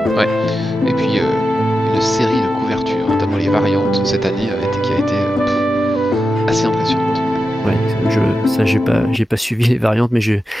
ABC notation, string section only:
X:1
M:4/4
L:1/8
Q:1/4=79
K:Am
V:1 name="String section"
[C,A,EA]8 | [B,,G,DB]8 | [C,A,EA]8 |]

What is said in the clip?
Ouais. Et puis une série de couvertures, notamment les variantes cette année, qui a été assez impressionnante. Ouais, je, ça j'ai pas, j'ai pas suivi les variantes, mais j'ai